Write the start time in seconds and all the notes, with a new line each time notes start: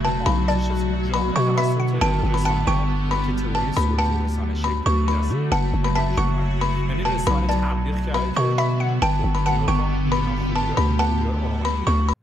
Already playing: C#3 F#3 A3 F#4 F#5
0.04 E1 A5
0.26 B1 D3 B3 B5
0.48 D5 A5
1.14 B5
1.36 B2 C#6
1.58 E5 B5
1.80 F#5
2.01 G1 G3 G4 G5 A5
2.23 G1
2.34 B5
2.45 F#5 A5
2.67 G1 G5 C#6
3.11 B5
3.55 A5
3.76 D2 D3 F#3 A3 F#4 B5
3.98 F#5 A5
4.64 B5
4.86 D2 C#6
5.08 B5
5.30 D3
5.52 F#1 C#3 F#4 F#5 A5
5.73 F#1
5.84 B5
5.95 E5 A5
6.17 F#1 F#5 C#6
6.61 B5
7.05 E1 A5
7.27 B1 D3 B3 F#4 B5
7.49 D5 A5
8.14 B5
8.36 B2 C#6
8.58 E5 B5
8.80 F#5
9.02 G1 G3 B3 G4 G5 A5
9.24 G1
9.35 B5
9.46 F#5 A5
9.68 G1 G5 C#6
10.12 B5
10.56 A5
10.77 D2 F#3 A3 F#4 B5
10.99 F#5 A5
11.65 B5
11.87 D2 C#6
12.09 B5